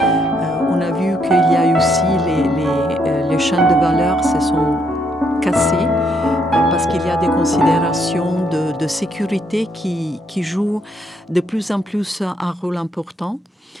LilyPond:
\new Staff \with { instrumentName = "Upright piano" } { \time 4/4 \key a \major \tempo 4 = 61 << { g''4. fis''8 e''4 cis''8 r8 | fis''2 e''4 gis''4 | a''2.~ a''8 r8 | } \\ { \tuplet 3/2 { a,,8 a8 cis'8 a'8 e'8 cis'8 e,8 a8 cis'8 a'8 e'8 cis'8 } | \tuplet 3/2 { d,8 a8 d'8 a'8 fis'8 d'8 e,8 a8 <cis' a'>8 e,8 e8 <d' b'>8 } | <a,, e cis' a'>1 | } >> }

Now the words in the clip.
Euh, on a vu qu'il y a aussi les, les, euh, les, chaînes de valeur se sont cassées parce qu'il y a des considérations de, de sécurité qui, qui, jouent de plus en plus un rôle important.